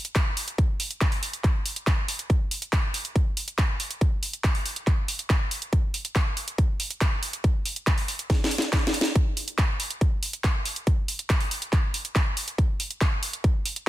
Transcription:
0.05 closed hi-hat medium
0.16 kick loud
0.16 clap loud
0.16 closed hi-hat medium
0.37 open hi-hat loud
0.48 closed hi-hat medium
0.58 kick loud
0.58 closed hi-hat medium
0.80 open hi-hat loud
0.91 closed hi-hat medium
1.01 kick loud
1.01 clap loud
1.01 closed hi-hat medium
1.12 open hi-hat medium
1.23 open hi-hat loud
1.33 closed hi-hat medium
1.44 kick loud
1.44 clap medium
1.44 closed hi-hat medium
1.66 open hi-hat loud
1.76 closed hi-hat medium
1.87 kick loud
1.87 clap loud
1.87 closed hi-hat medium
2.08 open hi-hat loud
2.19 closed hi-hat medium
2.30 kick loud
2.30 closed hi-hat medium
2.51 open hi-hat loud
2.62 closed hi-hat medium
2.73 kick loud
2.73 clap loud
2.73 closed hi-hat medium
2.94 open hi-hat loud
3.05 closed hi-hat medium
3.16 kick loud
3.16 closed hi-hat medium
3.37 open hi-hat loud
3.48 closed hi-hat medium
3.58 kick loud
3.58 clap loud
3.58 closed hi-hat medium
3.80 open hi-hat loud
3.91 closed hi-hat medium
4.01 kick loud
4.01 closed hi-hat medium
4.23 open hi-hat loud
4.33 closed hi-hat medium
4.44 kick loud
4.44 clap loud
4.44 closed hi-hat medium
4.55 open hi-hat medium
4.66 open hi-hat loud
4.76 closed hi-hat medium
4.87 kick loud
4.87 clap medium
4.87 closed hi-hat medium
5.08 open hi-hat loud
5.19 closed hi-hat medium
5.30 kick loud
5.30 clap loud
5.30 closed hi-hat medium
5.51 open hi-hat loud
5.62 closed hi-hat medium
5.73 kick loud
5.73 closed hi-hat medium
5.94 open hi-hat loud
6.05 closed hi-hat medium
6.15 kick loud
6.15 clap loud
6.15 closed hi-hat medium
6.37 open hi-hat loud
6.48 closed hi-hat medium
6.58 kick loud
6.58 closed hi-hat medium
6.80 open hi-hat loud
6.91 closed hi-hat medium
7.01 kick loud
7.01 clap loud
7.01 closed hi-hat medium
7.23 open hi-hat loud
7.33 closed hi-hat medium
7.44 kick loud
7.44 closed hi-hat medium
7.66 open hi-hat loud
7.76 closed hi-hat medium
7.87 kick loud
7.87 clap loud
7.87 closed hi-hat medium
7.98 open hi-hat medium
8.08 open hi-hat loud
8.19 closed hi-hat medium
8.30 kick loud
8.30 snare medium
8.30 closed hi-hat medium
8.44 snare medium
8.51 open hi-hat loud
8.58 snare medium
8.58 closed hi-hat medium
8.73 kick loud
8.73 snare medium
8.73 clap loud
8.73 closed hi-hat medium
8.87 snare loud
8.94 open hi-hat loud
9.01 snare loud
9.01 closed hi-hat medium
9.16 kick loud
9.16 closed hi-hat medium
9.37 open hi-hat loud
9.48 closed hi-hat medium
9.58 kick loud
9.58 clap loud
9.58 closed hi-hat medium
9.80 open hi-hat loud
9.90 closed hi-hat medium
10.01 kick loud
10.01 closed hi-hat medium
10.23 open hi-hat loud
10.33 closed hi-hat medium
10.44 kick loud
10.44 clap loud
10.44 closed hi-hat medium
10.65 open hi-hat loud
10.76 closed hi-hat medium
10.87 kick loud
10.87 closed hi-hat medium
11.08 open hi-hat loud
11.19 closed hi-hat medium
11.30 kick loud
11.30 clap loud
11.30 closed hi-hat medium
11.41 open hi-hat medium
11.51 open hi-hat loud
11.62 closed hi-hat medium
11.73 kick loud
11.73 clap medium
11.73 closed hi-hat medium
11.94 open hi-hat loud
12.05 closed hi-hat medium
12.16 kick loud
12.16 clap loud
12.16 closed hi-hat medium
12.37 open hi-hat loud
12.48 closed hi-hat medium
12.58 kick loud
12.58 closed hi-hat medium
12.80 open hi-hat loud
12.91 closed hi-hat medium
13.01 kick loud
13.01 clap loud
13.01 closed hi-hat medium
13.23 open hi-hat loud
13.33 closed hi-hat medium
13.44 kick loud
13.44 closed hi-hat medium
13.66 open hi-hat loud
13.76 closed hi-hat medium

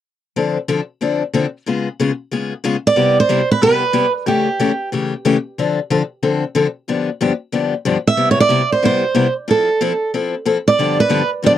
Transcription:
0.36 0.57 D3 medium
0.36 0.57 F3 medium
0.36 0.57 C4 medium
0.36 0.57 D4 medium
0.36 0.57 A4 medium
0.68 0.80 D3 medium
0.68 0.80 F3 medium
0.68 0.80 C4 medium
0.68 0.80 D4 medium
0.68 0.80 A4 medium
1.01 1.22 D3 soft
1.01 1.22 F3 medium
1.01 1.22 C4 medium
1.01 1.22 D4 medium
1.01 1.22 A4 medium
1.34 1.45 D3 medium
1.34 1.45 F3 medium
1.34 1.45 C4 medium
1.34 1.45 D4 medium
1.34 1.45 A4 medium
1.66 1.87 C#3 medium
1.66 1.87 G#3 medium
1.66 1.87 B3 medium
1.66 1.88 F4 medium
1.66 1.88 G#4 medium
2.00 2.10 C#3 medium
2.00 2.11 G#3 medium
2.00 2.11 B3 medium
2.00 2.11 F4 medium
2.00 2.11 G#4 medium
2.31 2.52 C#3 medium
2.31 2.52 G#3 medium
2.31 2.53 B3 medium
2.31 2.53 F4 medium
2.31 2.53 G#4 medium
2.64 2.75 C#3 medium
2.64 2.75 G#3 medium
2.64 2.75 B3 medium
2.64 2.76 F4 medium
2.64 2.76 G#4 medium
2.87 3.19 D5 medium
2.96 3.17 C3 medium
2.96 3.17 G3 medium
2.96 3.17 B3 medium
2.96 3.18 E4 medium
2.96 3.17 G4 medium
3.20 3.49 C5 medium
3.29 3.40 C3 medium
3.29 3.40 G3 medium
3.29 3.40 B3 medium
3.29 3.41 E4 medium
3.29 3.41 G4 medium
3.51 3.62 B4 medium
3.61 3.82 C3 soft
3.61 3.82 G3 medium
3.61 3.82 B3 medium
3.61 3.83 E4 medium
3.61 3.83 G4 medium
3.61 4.11 B4 medium
3.93 4.05 C3 medium
3.93 4.05 G3 medium
3.93 4.05 B3 medium
3.93 4.05 E4 medium
3.93 4.05 G4 medium
4.26 4.47 C#3 medium
4.26 4.47 E3 medium
4.26 4.47 A3 medium
4.26 4.47 C#4 medium
4.26 4.48 G4 medium
4.26 4.89 G4 medium
4.59 4.71 C#3 medium
4.59 4.71 E3 medium
4.59 4.71 A3 medium
4.59 4.71 C#4 medium
4.59 4.71 G4 medium
4.92 5.13 C#3 medium
4.92 5.13 E3 medium
4.92 5.13 A3 medium
4.92 5.13 C#4 medium
4.92 5.13 G4 medium
5.25 5.36 C#3 medium
5.25 5.36 E3 medium
5.25 5.36 A3 medium
5.25 5.36 C#4 medium
5.25 5.36 G4 medium
5.58 5.78 D3 medium
5.58 5.79 F3 medium
5.58 5.79 C4 medium
5.58 5.79 D4 medium
5.58 5.79 A4 medium
5.90 6.01 D3 medium
5.90 6.01 F3 medium
5.90 6.01 C4 medium
5.90 6.02 D4 medium
5.90 6.02 A4 medium
6.23 6.43 D3 medium
6.23 6.43 F3 medium
6.23 6.43 C4 medium
6.23 6.43 D4 medium
6.23 6.43 A4 medium
6.55 6.66 D3 medium
6.55 6.66 F3 medium
6.55 6.66 C4 medium
6.55 6.67 D4 medium
6.55 6.66 A4 medium
6.88 7.08 G2 medium
6.88 7.08 D3 medium
6.88 7.09 F3 medium
6.88 7.09 B3 medium
6.88 7.09 D4 medium
6.88 7.09 G4 medium
7.21 7.31 G2 medium
7.21 7.31 D3 medium
7.21 7.32 F3 medium
7.21 7.32 B3 medium
7.21 7.32 D4 medium
7.21 7.32 G4 medium
7.52 7.73 G2 medium
7.52 7.73 D3 medium
7.52 7.73 F3 medium
7.52 7.73 B3 medium
7.52 7.74 D4 medium
7.52 7.74 G4 medium
7.85 7.96 G2 medium
7.85 7.96 D3 medium
7.85 7.97 F3 medium
7.85 7.96 B3 medium
7.85 7.97 D4 medium
7.85 7.97 G4 medium
8.07 8.31 E5 medium
8.17 8.38 C3 medium
8.17 8.38 G3 medium
8.17 8.38 B3 medium
8.17 8.38 E4 medium
8.17 8.38 G4 medium
8.31 8.38 C#5 medium
8.40 8.69 D5 medium
8.49 8.61 C3 medium
8.49 8.61 G3 medium
8.49 8.61 B3 medium
8.49 8.61 E4 medium
8.49 8.61 G4 medium
8.72 8.84 C5 medium
8.82 9.03 C3 medium
8.82 9.03 G3 medium
8.82 9.03 B3 medium
8.82 9.04 E4 medium
8.82 9.04 G4 medium
8.82 9.33 C5 medium
9.15 9.26 C3 medium
9.15 9.26 G3 medium
9.15 9.26 B3 medium
9.15 9.26 E4 medium
9.15 9.26 G4 medium
9.48 9.68 F3 medium
9.48 9.68 C4 medium
9.48 9.68 E4 medium
9.48 9.69 A4 medium
9.48 10.10 A4 medium
9.81 9.92 F3 medium
9.81 9.92 C4 medium
9.81 9.92 E4 medium
9.81 9.92 A4 medium
10.14 10.34 F3 medium
10.14 10.34 C4 medium
10.14 10.34 E4 medium
10.14 10.34 A4 medium
10.45 10.56 F3 medium
10.45 10.57 C4 medium
10.45 10.57 E4 medium
10.45 10.57 A4 medium
10.68 10.97 D5 medium
10.79 10.99 G2 medium
10.79 10.99 D3 medium
10.79 10.99 F3 medium
10.79 10.99 B3 medium
10.79 10.99 D4 medium
10.79 10.99 G4 medium
11.00 11.29 B4 medium
11.09 11.21 G2 medium
11.09 11.21 D3 medium
11.09 11.21 F3 medium
11.09 11.21 B3 medium
11.09 11.21 D4 medium
11.09 11.22 G4 medium
11.43 11.57 G2 medium
11.43 11.57 D3 medium
11.43 11.57 F3 medium
11.43 11.57 B3 medium
11.43 11.57 D4 medium
11.43 11.57 G4 medium
11.43 11.51 D5 loud

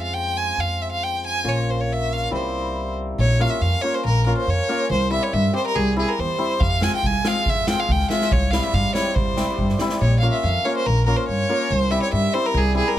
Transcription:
0.00 0.56 F2 medium
0.00 1.50 G#3 medium
0.00 1.50 C4 soft
0.00 1.44 F4 medium
0.00 0.15 F5 medium
0.13 0.38 G5 medium
0.37 0.61 G#5 medium
0.58 1.43 F2 medium
0.58 0.83 F5 medium
0.82 0.91 E5 medium
0.92 1.05 F5 medium
1.03 1.24 G5 medium
1.26 1.50 G#5 medium
1.44 2.30 A#1 medium
1.44 3.39 A#3 medium
1.44 2.37 C#4 soft
1.44 2.37 F4 medium
1.44 1.71 C#5 medium
1.70 1.82 C5 medium
1.80 1.94 C#5 medium
1.92 2.15 E5 medium
2.13 2.33 F5 medium
2.31 3.17 C2 medium
2.31 3.23 G3 medium
2.31 3.46 C4 medium
2.31 3.46 E4 medium
2.31 2.94 C5 medium
3.18 3.44 A#1 loud
3.18 3.42 C#5 medium
3.39 3.50 A#3 medium
3.39 3.50 C#4 medium
3.39 3.50 F4 medium
3.39 3.51 F5 medium
3.50 3.63 E5 medium
3.61 3.74 F2 medium
3.61 3.83 F5 medium
3.81 3.94 A#3 medium
3.81 3.93 C#4 medium
3.81 3.94 F4 medium
3.81 3.96 C#5 medium
3.94 4.04 C5 medium
4.05 4.30 A#1 medium
4.05 4.25 A#4 medium
4.26 4.37 A#3 medium
4.26 4.37 C#4 medium
4.26 4.37 F4 medium
4.26 4.36 A#4 medium
4.37 4.51 C5 medium
4.47 4.60 F2 medium
4.47 4.91 C#5 medium
4.69 4.79 A#3 medium
4.69 4.79 C#4 medium
4.69 4.79 F4 medium
4.90 5.16 C2 loud
4.90 5.11 C5 medium
5.10 5.52 G3 medium
5.10 5.22 C4 medium
5.10 5.22 E4 medium
5.10 5.24 E5 medium
5.23 5.35 C#5 medium
5.33 5.46 G2 loud
5.33 5.54 E5 medium
5.53 5.95 G3 medium
5.53 5.64 C4 medium
5.53 5.64 G4 medium
5.53 5.65 C5 medium
5.67 5.77 A#4 medium
5.75 6.01 C2 loud
5.75 5.97 G#4 medium
5.96 6.37 G3 medium
5.96 6.07 C4 medium
5.96 6.07 E4 medium
5.96 6.10 G#4 medium
6.09 6.21 A#4 medium
6.19 6.32 E2 medium
6.19 6.62 C5 medium
6.38 6.66 G3 medium
6.38 6.50 C4 medium
6.38 6.50 E4 medium
6.60 6.87 F2 loud
6.60 6.85 F5 loud
6.60 kick medium
6.80 7.23 G#3 medium
6.80 6.92 C4 medium
6.80 6.92 F4 medium
6.80 6.93 G#5 medium
6.80 snare medium
6.96 7.07 G5 medium
7.03 7.16 C2 medium
7.03 7.29 G#5 medium
7.03 kick medium
7.24 7.67 G#3 medium
7.24 7.36 C4 medium
7.24 7.36 F4 medium
7.24 7.51 F5 medium
7.24 snare medium
7.46 7.72 F2 medium
7.46 7.69 E5 loud
7.46 kick medium
7.67 8.10 G#3 medium
7.67 7.79 C4 medium
7.67 7.79 F4 medium
7.67 7.81 G5 medium
7.67 snare medium
7.80 7.93 F5 medium
7.89 8.02 C#2 medium
7.89 8.10 G5 loud
7.89 kick medium
8.00 snare soft
8.10 8.37 G#3 medium
8.10 8.22 C4 medium
8.10 8.21 F4 medium
8.10 8.34 E5 loud
8.10 snare medium
8.21 snare medium
8.32 8.57 C2 loud
8.32 8.52 C#5 medium
8.32 kick medium
8.51 8.93 G3 medium
8.51 8.64 C4 medium
8.51 8.64 E4 medium
8.51 8.65 F5 medium
8.51 snare medium
8.63 8.75 E5 medium
8.63 snare soft
8.73 8.87 G2 loud
8.73 8.95 F5 medium
8.73 kick medium
8.94 9.36 G3 medium
8.94 9.06 C4 medium
8.94 9.06 E4 medium
8.94 9.10 C#5 medium
8.94 snare medium
9.10 9.16 C#5 medium
9.15 9.42 C2 medium
9.15 9.80 C5 medium
9.15 kick medium
9.37 9.80 G3 medium
9.37 9.49 C4 medium
9.37 9.49 E4 medium
9.37 snare medium
9.58 9.71 G2 medium
9.58 kick medium
9.69 snare soft
9.79 10.07 G3 medium
9.79 9.91 C4 medium
9.79 9.92 E4 medium
9.79 snare medium
9.90 snare medium
10.01 10.27 A#1 loud
10.01 10.19 C#5 medium
10.20 10.33 A#3 medium
10.20 10.34 C#4 medium
10.20 10.34 F4 medium
10.20 10.30 F5 medium
10.30 10.44 E5 medium
10.30 10.33 F5 medium
10.42 10.56 F2 loud
10.42 10.66 F5 medium
10.65 10.76 A#3 medium
10.65 10.76 C#4 medium
10.65 10.76 F4 medium
10.65 10.76 C#5 medium
10.77 10.87 C5 medium
10.86 11.12 A#1 medium
10.86 11.06 A#4 medium
11.06 11.18 A#3 medium
11.06 11.18 C#4 medium
11.06 11.18 F4 medium
11.06 11.18 A#4 medium
11.16 11.27 C5 medium
11.28 11.41 G2 medium
11.28 11.74 C#5 medium
11.49 11.61 A#3 medium
11.49 11.61 C#4 medium
11.49 11.60 F4 medium
11.70 11.96 C2 loud
11.70 11.92 C5 medium
11.91 12.33 G3 medium
11.91 12.02 C4 medium
11.91 12.02 E4 medium
11.91 12.02 E5 medium
12.02 12.12 C#5 medium
12.13 12.25 G2 loud
12.13 12.35 E5 medium
12.34 12.73 G3 medium
12.34 12.45 C4 medium
12.34 12.45 E4 medium
12.34 12.47 C5 medium
12.46 12.59 A#4 medium
12.54 12.79 C2 loud
12.54 12.76 G#4 medium
12.74 12.98 G3 medium
12.74 12.86 C4 medium
12.74 12.86 E4 medium
12.74 12.89 G#4 medium
12.88 12.98 A#4 medium

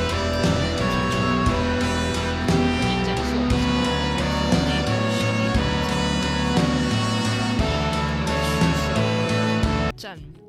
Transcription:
0.00 0.10 G3 medium
0.00 0.10 E4 medium
0.00 0.12 G4 medium
0.00 0.14 B4 medium
0.00 3.47 B4 medium
0.00 3.47 E5 medium
0.00 3.47 G5 medium
0.00 1.44 E6 medium
0.09 0.39 E1 medium
0.09 0.46 E3 medium
0.09 0.79 G3 medium
0.09 0.45 B3 medium
0.09 0.44 E4 medium
0.09 0.42 G4 medium
0.09 0.82 D5 loud
0.09 ride medium
0.44 0.73 E1 medium
0.44 1.45 E3 medium
0.44 1.15 B3 medium
0.44 1.13 E4 medium
0.44 1.11 G4 medium
0.44 snare loud
0.44 ride medium
0.78 1.07 B1 loud
0.78 1.47 G3 medium
0.78 1.51 C#5 loud
0.78 ride medium
1.12 1.41 B1 medium
1.12 1.47 B3 medium
1.12 1.47 E4 medium
1.12 1.48 G4 medium
1.12 ride medium
1.46 1.75 E1 medium
1.46 2.13 E3 medium
1.46 1.81 G3 medium
1.46 1.83 B3 medium
1.46 1.81 E4 medium
1.46 1.79 G4 loud
1.46 1.82 B4 medium
1.46 kick loud
1.46 ride medium
1.80 2.09 E1 medium
1.80 2.15 G3 medium
1.80 2.15 B3 medium
1.80 2.15 E4 medium
1.80 2.16 G4 medium
1.80 2.35 B4 loud
1.80 ride medium
2.14 2.43 E1 medium
2.14 2.50 E3 medium
2.14 2.83 G3 medium
2.14 2.50 B3 medium
2.14 2.48 E4 medium
2.14 2.47 G4 medium
2.14 ride medium
2.48 2.77 E1 medium
2.48 3.50 E3 medium
2.48 3.19 B3 medium
2.48 3.17 E4 medium
2.48 3.16 G4 medium
2.48 3.22 G4 loud
2.48 snare loud
2.48 ride medium
2.82 3.11 B1 medium
2.82 3.51 G3 medium
2.82 ride medium
3.17 3.45 C#2 medium
3.17 3.51 B3 medium
3.17 3.50 E4 medium
3.17 3.49 G4 medium
3.17 ride medium
3.50 3.79 D2 medium
3.50 4.22 D3 medium
3.50 4.17 F#3 medium
3.50 3.86 B3 medium
3.50 3.85 C#4 medium
3.50 3.83 F#4 medium
3.50 7.55 B4 medium
3.50 4.22 B4 medium
3.50 7.56 F#5 medium
3.50 7.56 C#6 medium
3.50 kick loud
3.50 ride medium
3.84 4.13 D2 medium
3.84 4.19 F#3 medium
3.84 4.18 B3 medium
3.84 4.19 C#4 medium
3.84 4.20 F#4 medium
3.84 ride medium
4.17 4.47 D2 medium
4.17 4.53 F#3 medium
4.17 4.52 B3 medium
4.17 4.52 C#4 medium
4.17 4.51 F#4 medium
4.17 4.91 D5 medium
4.17 ride medium
4.52 4.81 D2 loud
4.52 5.53 D3 medium
4.52 5.53 F#3 medium
4.52 5.21 B3 medium
4.52 5.20 C#4 medium
4.52 5.18 F#4 medium
4.52 snare loud
4.52 ride medium
4.87 5.15 A2 loud
4.87 5.54 F#3 medium
4.87 5.59 C#5 loud
4.87 ride medium
5.19 5.49 A2 medium
5.19 5.54 B3 medium
5.19 5.54 C#4 medium
5.19 5.55 F#4 medium
5.19 ride medium
5.54 5.83 D2 medium
5.54 6.27 D3 medium
5.54 6.21 F#3 medium
5.54 5.90 B3 medium
5.54 5.88 C#4 medium
5.54 5.87 F#4 loud
5.54 5.90 B4 medium
5.54 kick loud
5.54 ride medium
5.88 6.17 D2 medium
5.88 6.22 F#3 medium
5.88 6.22 B3 medium
5.88 6.23 C#4 medium
5.88 6.24 F#4 medium
5.88 6.60 B4 loud
5.88 ride medium
6.22 6.51 D2 medium
6.22 6.57 F#3 medium
6.22 6.56 B3 medium
6.22 6.56 C#4 medium
6.22 6.54 F#4 medium
6.22 ride medium
6.56 6.86 D2 medium
6.56 7.58 D3 medium
6.56 7.58 F#3 medium
6.56 7.26 B3 medium
6.56 7.25 C#4 medium
6.56 7.23 F#4 medium
6.56 7.61 F#4 loud
6.56 7.59 D5 medium
6.56 snare loud
6.56 ride medium
6.91 7.19 A2 loud
6.91 7.59 F#3 medium
6.91 ride medium
7.24 7.53 A2 medium
7.24 7.58 B3 medium
7.24 7.58 C#4 medium
7.24 7.57 F#4 medium
7.24 ride medium
7.58 7.87 D2 loud
7.58 8.30 D3 medium
7.58 8.26 E3 medium
7.58 7.94 A3 medium
7.58 7.93 D4 medium
7.58 9.91 A4 medium
7.58 8.01 A4 medium
7.58 7.91 A4 medium
7.58 9.91 E5 medium
7.58 8.01 E5 medium
7.58 9.91 E6 medium
7.58 kick loud
7.58 crash medium
7.92 8.22 D2 medium
7.92 8.26 E3 medium
7.92 8.27 A3 medium
7.92 8.28 D4 medium
7.92 8.29 A4 medium
7.92 ride medium
8.27 8.56 D2 medium
8.27 8.62 E3 medium
8.27 8.62 A3 medium
8.27 8.60 D4 medium
8.27 8.60 A4 medium
8.27 8.99 C#5 medium
8.27 8.91 A5 medium
8.27 ride medium
8.61 8.90 D2 medium
8.61 9.61 D3 medium
8.61 9.63 E3 medium
8.61 9.31 A3 medium
8.61 9.29 D4 medium
8.61 9.28 A4 loud
8.61 snare loud
8.61 ride medium
8.94 9.24 A2 medium
8.94 9.63 E3 medium
8.94 9.64 B4 loud
8.94 9.63 E5 medium
8.94 ride medium
9.28 9.58 A2 medium
9.28 9.63 A3 medium
9.28 9.63 D4 medium
9.28 9.65 A4 medium
9.28 ride medium
9.62 9.91 D2 loud
9.62 9.91 D3 medium
9.62 9.91 E3 medium
9.62 9.91 A3 medium
9.62 9.91 D4 medium
9.62 9.91 A4 medium
9.62 9.91 A4 loud
9.62 9.91 E5 medium
9.62 9.91 C#6 medium
9.62 kick loud
9.62 ride medium

